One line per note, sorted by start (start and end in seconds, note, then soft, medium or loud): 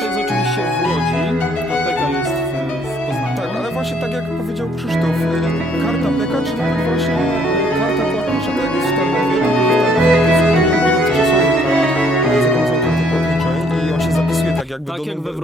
0.00 0.27 F#2 soft
0.00 0.27 F#4 soft
0.00 0.32 G#4 medium
0.00 0.27 C#5 soft
0.00 0.30 F#5 medium
0.29 0.84 B1 soft
0.29 0.87 F#4 medium
0.29 0.47 G#5 medium
0.45 0.58 F#5 medium
0.57 0.83 D#4 soft
0.57 0.83 B4 soft
0.57 0.86 G#5 medium
0.84 1.40 E2 medium
0.84 1.99 G#4 medium
0.84 0.99 B5 medium
1.00 1.12 G#5 medium
1.13 1.39 B3 soft
1.13 1.39 B4 soft
1.13 1.21 E5 medium
1.40 1.96 D#2 soft
1.40 1.46 F#5 medium
1.56 1.61 E5 medium
1.68 1.95 B3 soft
1.68 1.95 B4 soft
1.68 1.96 F#5 medium
1.97 2.53 C#2 soft
1.97 2.54 F#4 medium
1.97 2.03 A5 medium
2.12 2.27 F#5 medium
2.26 2.52 E4 soft
2.26 2.52 C#5 soft
2.26 2.53 E5 soft
2.53 3.11 C#2 soft
2.53 3.14 E4 soft
2.53 2.59 E5 medium
2.69 2.75 D#5 medium
2.81 3.10 F#4 soft
2.81 3.10 A4 soft
2.81 3.12 E5 medium
3.11 3.69 B1 soft
3.11 3.70 D#4 soft
3.11 3.27 G#5 medium
3.26 3.39 F#5 soft
3.39 3.68 F#4 soft
3.39 3.68 B4 soft
3.39 3.70 D#5 soft
3.69 4.85 E2 soft
3.69 4.57 G#4 soft
3.69 4.29 E5 soft
4.00 4.47 G#3 soft
4.30 4.77 E4 soft
4.59 4.88 B2 soft
4.87 5.16 E1 soft
4.87 5.16 E2 soft
4.87 5.01 E4 medium
4.87 5.46 B4 soft
4.87 5.44 G#5 soft
5.04 5.17 D#4 medium
5.16 5.42 G#3 soft
5.16 5.42 E4 soft
5.16 5.23 E4 medium
5.16 5.42 B4 soft
5.32 5.37 F#4 medium
5.43 5.73 E1 soft
5.43 5.73 E2 soft
5.43 5.51 G#4 medium
5.43 6.03 C#5 soft
5.43 6.00 E5 soft
5.60 5.65 E4 soft
5.72 5.99 G#3 soft
5.72 6.02 C#4 medium
5.72 5.99 E4 soft
5.72 5.99 B4 soft
6.00 6.30 F#1 soft
6.00 6.30 F#2 soft
6.00 6.15 B3 medium
6.00 7.15 B4 medium
6.00 6.57 F#5 soft
6.16 6.22 C#4 medium
6.30 6.56 A3 soft
6.30 6.36 B3 medium
6.30 6.56 D#4 soft
6.30 6.56 B4 soft
6.46 6.51 D#4 medium
6.59 6.87 E1 soft
6.59 6.87 E2 soft
6.59 6.73 E4 medium
6.59 7.17 G#5 medium
6.75 6.89 D#4 medium
6.87 7.13 G#3 soft
6.87 7.13 E4 soft
6.87 7.01 F#4 medium
6.87 7.13 B4 soft
7.03 7.16 E4 medium
7.15 7.43 F#1 soft
7.15 7.43 F#2 soft
7.15 7.22 F#4 medium
7.15 8.29 D#5 medium
7.15 7.73 A5 medium
7.32 7.46 E4 medium
7.44 7.69 F#3 soft
7.44 7.69 C#4 soft
7.44 7.61 F#4 medium
7.44 7.70 A4 soft
7.60 7.74 G#4 medium
7.71 7.99 F#1 soft
7.71 7.99 F#2 soft
7.71 7.90 A4 medium
7.71 8.27 F#5 medium
7.88 7.99 F#4 medium
7.99 8.25 F#3 soft
7.99 8.25 C#4 soft
7.99 8.08 D#4 medium
7.99 8.25 A4 soft
8.27 8.55 G#1 medium
8.27 8.55 G#2 soft
8.27 8.42 C#4 medium
8.27 9.40 C#5 medium
8.27 8.86 G#5 medium
8.44 8.50 B3 medium
8.55 8.81 F3 soft
8.55 8.82 C#4 soft
8.55 8.71 C#4 medium
8.55 8.82 B4 soft
8.72 8.87 F4 medium
8.84 9.12 F#1 medium
8.84 9.12 F#2 medium
8.84 8.99 F#4 medium
8.84 9.41 A5 medium
9.00 9.06 G#4 medium
9.12 9.38 F#3 soft
9.12 9.38 C#4 soft
9.12 9.38 A4 soft
9.12 9.20 B4 medium
9.29 9.42 A4 medium
9.41 9.68 B1 medium
9.41 9.68 B2 soft
9.41 9.48 G#4 loud
9.41 9.96 D#5 medium
9.41 9.98 A5 medium
9.57 9.71 F#4 medium
9.69 9.94 A3 soft
9.69 9.95 D#4 soft
9.69 9.83 G#4 medium
9.69 9.95 B4 medium
9.85 9.98 A4 medium
9.96 10.24 E1 medium
9.96 10.24 E2 medium
9.96 10.15 B4 loud
9.96 10.55 E5 medium
9.96 10.52 G#5 medium
10.14 10.26 G#4 medium
10.25 10.51 G#3 soft
10.25 10.51 E4 soft
10.25 10.40 E4 medium
10.25 10.51 B4 medium
10.42 10.55 G#4 medium
10.52 10.81 D#2 medium
10.52 10.81 D#3 medium
10.52 10.61 F#4 loud
10.52 11.11 F#5 medium
10.52 11.10 F#5 medium
10.72 10.77 E4 medium
10.82 11.07 B3 soft
10.82 11.08 F#4 medium
10.82 10.90 F#4 medium
10.82 11.08 B4 medium
11.00 11.12 G#4 medium
11.09 11.38 C#2 medium
11.09 11.38 C#3 medium
11.09 11.26 A4 loud
11.09 11.65 E5 medium
11.09 11.66 E5 medium
11.27 11.42 F#4 medium
11.39 11.64 C#4 medium
11.39 11.64 E4 soft
11.39 11.54 E4 medium
11.39 11.65 A4 medium
11.56 11.61 D#4 medium
11.66 11.95 C#2 medium
11.66 11.95 C#3 medium
11.66 11.84 E4 medium
11.66 12.24 C#5 medium
11.66 11.93 F#5 medium
11.83 11.97 D#4 medium
11.95 12.21 C#4 soft
11.95 12.10 E4 medium
11.95 12.21 F#4 soft
11.95 12.22 A4 medium
11.95 12.22 E5 medium
12.11 12.27 F#4 medium
12.23 12.52 B1 medium
12.23 12.52 B2 medium
12.23 12.42 G#4 medium
12.23 12.81 D#5 medium
12.23 12.84 D#5 medium
12.41 12.55 F#4 medium
12.53 12.80 D#4 soft
12.53 12.68 D#4 medium
12.53 12.80 F#4 soft
12.53 12.80 B4 soft
12.70 12.86 F#4 medium
12.82 13.11 E1 soft
12.82 13.11 E2 soft
12.82 13.42 E4 medium
12.82 13.68 E5 medium
12.82 13.36 G#5 medium
13.12 13.39 E4 soft
13.12 13.39 G#4 soft
13.12 13.39 B4 soft
13.40 13.70 E1 soft
13.40 13.70 E2 soft
13.40 13.48 B5 medium
13.70 13.97 E4 soft
13.70 13.97 G#4 soft
13.70 13.97 B4 soft
13.70 13.99 G#5 soft
13.99 14.28 E1 soft
13.99 14.28 E2 soft
13.99 14.06 E4 medium
13.99 14.16 E4 soft
13.99 14.05 E5 medium
14.13 14.28 D#4 soft
14.13 14.31 D#4 soft
14.13 14.20 D#5 soft
14.28 14.54 E4 soft
14.28 14.37 E4 soft
14.28 14.59 E4 soft
14.28 14.55 G#4 soft
14.28 14.55 B4 soft
14.28 14.56 E5 medium
14.57 14.61 E1 soft
14.57 14.61 E2 soft
14.57 14.61 G#4 medium
14.57 14.61 G#4 soft
14.57 14.61 G#5 medium